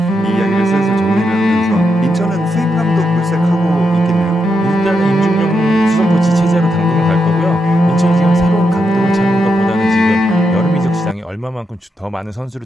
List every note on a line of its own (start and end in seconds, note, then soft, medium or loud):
0.00 0.10 F3 medium
0.09 11.11 A2 soft
0.09 1.20 G3 medium
1.18 1.75 A3 medium
1.74 2.29 F3 medium
2.28 3.38 E3 medium
3.37 4.45 F3 medium
4.44 5.52 G3 medium
5.51 6.05 A3 loud
6.04 6.58 F3 medium
6.57 7.65 E3 medium
7.64 8.73 F3 medium
8.71 9.75 G3 medium
9.76 10.32 A3 loud
10.30 10.84 F3 medium
10.83 11.11 E3 medium